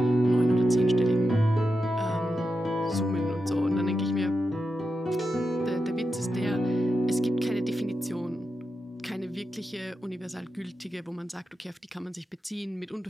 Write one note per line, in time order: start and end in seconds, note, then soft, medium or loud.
0.00 1.30 B2 medium
0.00 0.76 B3 medium
0.00 0.23 D4 medium
0.00 1.30 F#4 medium
0.24 1.03 D4 medium
0.50 1.27 F#3 medium
0.77 1.32 B3 medium
1.04 1.27 D4 medium
1.29 2.87 A2 medium
1.29 1.82 E4 medium
1.57 2.87 A4 medium
1.83 2.63 E4 medium
2.09 2.90 E3 medium
2.38 2.87 C#4 medium
2.65 2.88 E4 medium
2.91 4.48 G2 medium
3.18 3.98 D4 medium
3.45 4.49 G4 soft
3.71 4.48 G3 medium
3.99 4.48 D4 soft
4.52 6.12 E3 medium
4.79 5.05 G4 soft
5.05 5.19 F#4 soft
5.19 5.59 A4 soft
5.33 6.10 B3 soft
5.59 6.09 G4 soft
6.12 10.84 B2 soft
6.22 10.89 F#3 soft
6.32 10.94 B3 soft
6.42 10.99 D4 soft
6.52 11.04 F#4 soft